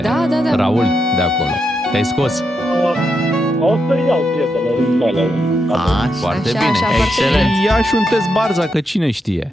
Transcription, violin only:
X:1
M:4/4
L:1/8
Q:1/4=82
K:A
V:1 name="Violin"
z2 f2 g f d2 | e c B4- B z | z2 b2 a3 f |]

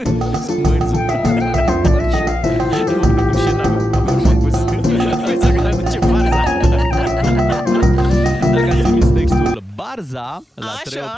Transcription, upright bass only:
X:1
M:4/4
L:1/16
Q:1/4=100
K:Bblyd
V:1 name="Upright bass" clef=bass
B,,,2 z2 B,,,4 B,,,3 F,, B,,,4 | A,,,2 z2 A,,,4 A,,,3 C,, A,,,4 | B,,,2 z2 B,,,4 B,,,3 F,, B,,,4 | C,,2 z2 C,,4 C,,3 G,, C,, D,, C,, B,,, |]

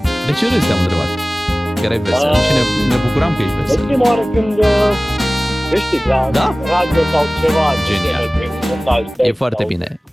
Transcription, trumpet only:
X:1
M:4/4
L:1/8
Q:"Swing 16ths" 1/4=105
K:Cm
V:1 name="Trumpet"
F G A A A2 z B | c2 A4 z2 | G A B2 B2 z c | B2 d4 z2 |]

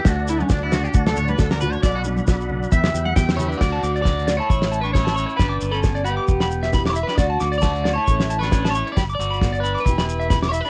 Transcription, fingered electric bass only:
X:1
M:4/4
L:1/8
Q:"Swing 16ths" 1/4=134
K:D
V:1 name="Fingered electric bass" clef=bass
D,,2 D,,2 D,, D,, D,,2 | B,,,2 B,,,2 E,, E,, E,,2 | D,, D,,3 A,,,4 | G,,, G,,,3 E,,,4 |
D,, D,,3 A,,,4 | G,,, G,,,3 E,,,4 |]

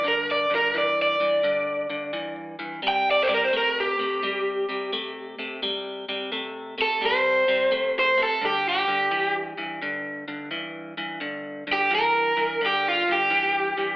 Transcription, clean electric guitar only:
X:1
M:4/4
L:1/8
Q:"Swing" 1/4=86
K:C
V:1 name="Clean electric guitar" clef=bass
[G,,D,] [G,,D,] [G,,E,] [G,,E,] [G,,D,] [G,,D,] [G,,E,] [G,,E,] | [C,G,] [C,G,] [C,A,] [C,A,] [C,G,] [C,G,] [C,A,] [C,A,] | [C,G,] [C,G,] [C,A,] [C,A,] [C,G,] [C,G,] [C,A,] [C,A,] | [G,,D,] [G,,D,] [G,,E,] [G,,E,] [G,,D,] [G,,D,] [G,,E,] [G,,E,] |
[G,,D,] [G,,D,] [G,,E,] [G,,E,] [G,,D,] [G,,D,] [G,,E,] [G,,E,] |]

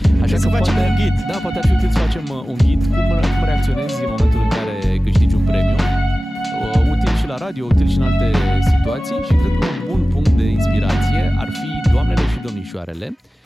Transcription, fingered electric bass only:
X:1
M:4/4
L:1/16
Q:"Swing 16ths" 1/4=94
K:F#m
V:1 name="Fingered electric bass" clef=bass
F,,,6- F,,, z3 A,,,3 z3 | F,,,6- F,,, z3 A,,,2 z2 F,,,2- | F,,,6- F,,, z3 A,,,3 z3 | F,,,6- F,,, z3 E,,,2 z2 ^E,,,2 |
F,,,6- F,,, z3 A,,,3 z3 |]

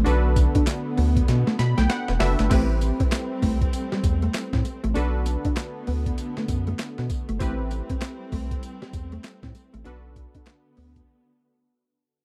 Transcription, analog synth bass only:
X:1
M:4/4
L:1/16
Q:"Swing 16ths" 1/4=98
K:Ador
V:1 name="Analog synth bass" clef=bass
B,,,3 z3 D,,2 B,, z B,, B,,, z E,,, F,,, G,,, | A,,,3 z3 C,,2 z2 E,,2 z A,, z A,,, | B,,,3 z3 D,,2 z2 F,,2 z B,, z G,,, | A,,,3 z3 C,,2 z2 E,,2 z A,, z A,,, |
B,,,3 z3 D,,2 z8 |]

